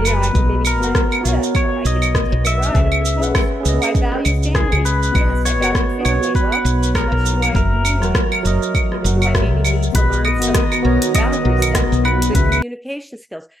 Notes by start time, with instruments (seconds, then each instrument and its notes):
Already playing: fretless electric bass F#1, tine electric piano F#3 F#4 A#4 D#5 F#5
0.05 pedal steel guitar B4, claves, shaker
0.23 shaker
0.33 fretless electric bass B1, tine electric piano B3 F#4 B4 D#5, kick, shaker
0.65 pedal steel guitar A#4, claves, shaker
0.80 fretless electric bass F#1, tine electric piano B3 F#4 A#4 F#5, shaker
0.95 kick, cross-stick, shaker
1.12 claves
1.21 tine electric piano B3 F#4
1.25 fretless electric bass B1, tine electric piano A#4 C#5, shaker
1.43 shaker
1.55 pedal steel guitar C#5, kick, claves, shaker
1.85 fretless electric bass B1, pedal steel guitar D#5, shaker
2.02 claves, shaker
2.15 kick, cross-stick, shaker
2.32 fretless electric bass B1
2.45 pedal steel guitar E5, claves, shaker
2.63 shaker
2.73 fretless electric bass C#2, tine electric piano C#4 G#4 B4, kick, shaker
2.77 tine electric piano E5
2.92 claves
3.05 shaker
3.19 fretless electric bass B1, tine electric piano C#4 G#4 B4 F#5, shaker
3.35 kick, cross-stick, claves, shaker
3.61 tine electric piano C#4 G#4
3.65 fretless electric bass C#2, tine electric piano B4 D#5, shaker
3.82 claves, shaker
3.95 kick, shaker
4.12 cross-stick
4.25 fretless electric bass C#2, claves, shaker
4.43 shaker
4.55 pedal steel guitar G#4, kick, cross-stick, shaker
4.72 fretless electric bass C#2, claves
4.85 pedal steel guitar B4, shaker
5.03 shaker
5.12 fretless electric bass B1, tine electric piano B3 F#4 B4 D#5, kick, claves, shaker
5.45 pedal steel guitar C#5, shaker
5.60 fretless electric bass F#1, tine electric piano B3 F#4 A#4 F#5, claves, shaker
5.75 kick, cross-stick, shaker
6.00 tine electric piano B3 F#4
6.05 fretless electric bass B1, pedal steel guitar C#5, tine electric piano C#5, claves, shaker
6.23 shaker
6.35 pedal steel guitar B4, kick, shaker
6.52 claves
6.65 fretless electric bass B1, shaker
6.83 shaker
6.95 pedal steel guitar A#4, kick, cross-stick, claves, shaker
7.12 fretless electric bass B1
7.26 shaker
7.42 claves, shaker
7.53 fretless electric bass F#1, tine electric piano F#3 F#4 A#4, pedal steel guitar A#4, kick, shaker
7.57 tine electric piano E5
7.85 claves, shaker
8.00 fretless electric bass E1, tine electric piano F#3 F#4 A#4 F#5, cross-stick, shaker
8.15 kick, cross-stick, shaker
8.32 claves
8.43 fretless electric bass F#1, tine electric piano F#3 F#4 A#4, shaker
8.47 tine electric piano D#5
8.62 shaker
8.75 kick, claves, shaker
8.92 cross-stick
9.02 fretless electric bass F#1, tine electric piano F#3 F#4 A#4, shaker
9.06 tine electric piano F#5
9.18 tine electric piano F#3 F#4, claves
9.22 tine electric piano A#4 E5, shaker
9.35 kick, cross-stick, shaker
9.52 fretless electric bass C#2
9.65 claves, shaker
9.83 shaker
9.93 fretless electric bass B1, analog synth pad D#3 B3 F#4 A#5, tine electric piano B3 F#4 B4, pedal steel guitar B4, kick, closed hi-hat, shaker
9.97 tine electric piano D#5
10.12 shaker
10.25 pedal steel guitar D#5, claves
10.39 fretless electric bass F#1, tine electric piano B3 F#4 A#4 F#5, closed hi-hat, shaker
10.55 kick, cross-stick, closed hi-hat, shaker
10.72 claves, shaker
10.82 fretless electric bass B1, tine electric piano B3 F#4 A#4 C#5
11.02 closed hi-hat, shaker
11.15 pedal steel guitar D#5, kick, closed hi-hat, claves, shaker
11.33 shaker
11.43 fretless electric bass B1, tine electric piano B3 F#4 A#4 F#5
11.58 tine electric piano B3 F#4
11.62 tine electric piano A#4 D#5, closed hi-hat, claves, shaker
11.75 kick, cross-stick, closed hi-hat, shaker
11.92 fretless electric bass B1, shaker
12.05 pedal steel guitar B4, claves
12.22 closed hi-hat, shaker
12.33 fretless electric bass C#2, analog synth pad C#3 G#3 B3 E4, tine electric piano C#4 G#4 B4 E5, pedal steel guitar B4, kick, closed hi-hat, shaker
12.52 claves, shaker